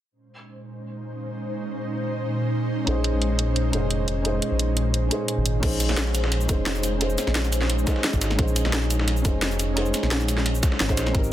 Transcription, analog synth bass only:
2.87 A#1
3.13 A#1
3.73 F1
4.51 A#1
5.38 G#1
5.63 A#1
5.89 A#1
7.27 A#1
8.13 G#1
8.39 A#1
8.65 A#1
9.25 F1
10.03 A#1
10.80 G#1
10.97 A#1
11.15 G#1

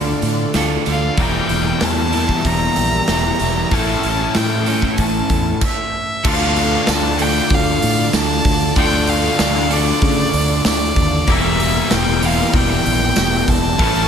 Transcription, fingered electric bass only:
Already playing: D2
0.22 A2
0.55 D2
0.87 D2
1.17 E1
1.50 E1
1.81 E2
2.45 E1
2.77 A#1
3.09 E1
3.41 E1
3.72 A1
4.04 A1
4.36 A2
4.98 A1
5.30 E2
6.25 D2
6.88 D2
7.51 D2
7.83 A2
8.13 D2
8.45 D2
8.76 D2
9.40 D2
10.02 C#3
10.34 D2
10.66 D2
10.96 D#2
11.28 E1
11.92 E1
12.54 E1
12.86 A#1
13.18 E1
13.48 E1
13.80 A1

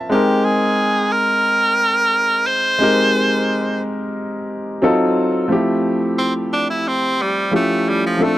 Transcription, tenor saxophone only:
0.12 G4
0.45 G#4
1.12 A#4
2.47 C5
6.18 C4
6.53 D4
6.70 E4
6.88 C4
7.22 G3
7.55 A3
7.89 G3
8.06 F3
8.24 A3

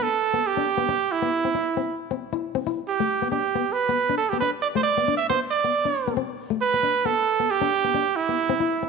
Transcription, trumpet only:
0.03 A4
0.47 G4
1.12 E4
2.88 G4
3.31 G4
3.73 B4
4.17 A4
4.29 G4
4.40 B4
4.62 D5
4.76 C5
4.83 D5
5.17 E5
5.29 C5
5.50 D5
6.62 B4
7.06 A4
7.51 G4
8.16 E4

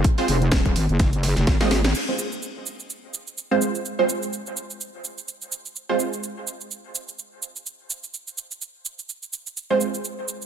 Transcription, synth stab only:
0.18 G#3 C4 F4 C5
1.61 G#3 C4 F4 D#5
2.08 G#3 C4 F4 C5
3.51 G#3 C4 F4 C5
3.99 G#3 C4 F4 C5
5.89 G#3 C4 F4 C5
9.70 G#3 C4 F4 C5

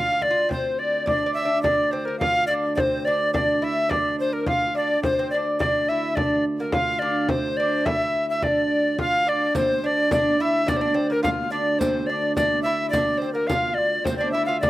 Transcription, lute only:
Already playing: D4 F4
0.12 F4
0.31 F4
0.49 C4
1.06 D4
1.26 D4
1.45 D4
1.64 D4
1.93 C4
2.08 A#3
2.22 F4
2.51 D4
2.78 C4
3.07 D4
3.34 D4
3.62 E4
3.89 D4
4.47 F4
4.75 D4
5.05 C4
5.13 C4
5.19 C4
5.34 D4
5.62 D4
5.90 E4
6.17 D4
6.60 A#3
6.73 F4
7.02 D4
7.30 C4
7.60 D4
7.87 E4
8.42 D4
8.99 F4
9.27 D4
9.55 C4
9.84 D4
10.11 D4
10.40 E4
10.66 D4
10.81 D4
10.94 C4
11.10 A#3
11.23 F4
11.52 D4
11.81 C4
12.09 D4
12.37 D4
12.66 E4
12.95 D4
13.22 C4
13.35 A#3
13.50 F4
14.07 C4
14.21 D4
14.34 E4
14.48 F4
14.63 D4

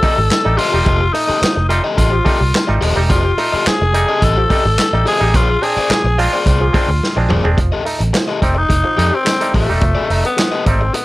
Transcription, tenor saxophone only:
Already playing: A4
0.58 F4
1.13 D#4
1.69 F4
1.97 F4
3.10 F4
3.67 G#4
4.24 A4
5.08 G#4
5.36 F4
5.63 G#4
6.20 F4
6.48 F4
8.43 C4
8.58 D#4
9.15 C4
9.55 A3
10.26 B3
10.66 C4
10.94 B3

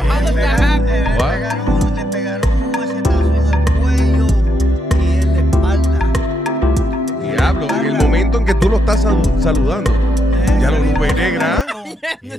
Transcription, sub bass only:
Already playing: A1
0.58 A1
1.06 E1
1.67 G1
2.43 A1
3.05 D2
4.29 A1
4.60 C2
4.91 D2
5.53 D2
6.01 A1
6.62 C2
7.38 D2
8.00 A1
9.24 E1
9.55 G1
9.86 A1
10.47 A1
10.95 E1
11.57 G1

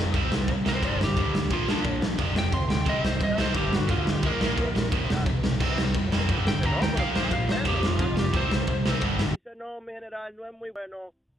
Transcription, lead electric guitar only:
0.69 C5
1.04 G4
1.53 F4
1.70 D4
2.38 G5
2.54 C6
2.71 G5
2.89 D#5
3.06 C5
3.23 D#5
3.41 C5
3.56 G4
3.75 F#4
3.91 F4
4.09 G4
4.26 A#4
6.48 G5
6.65 A#5
6.83 G5
6.99 F5
7.16 C5
7.33 F5
7.52 C5
7.68 G4
7.86 F4
8.02 F4
8.19 G4
8.37 C5

